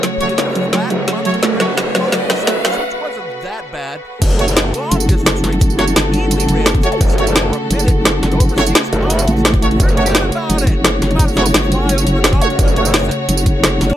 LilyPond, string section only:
\new Staff \with { instrumentName = "String section" } { \time 4/4 \key fis \minor \tempo 4 = 172 << { cis''1 | b'1~ | b'1 | a'1~ |
a'1~ | a'1~ | a'1 | cis''1~ |
cis''1~ | cis''1 | } \\ { <cis a fis'>1~ | <cis a fis'>1~ | <cis a fis'>1 | <cis a fis'>1~ |
<cis a fis'>1~ | <cis a fis'>1~ | <cis a fis'>1~ | <cis a fis'>1~ |
<cis a fis'>1~ | <cis a fis'>1 | } >> }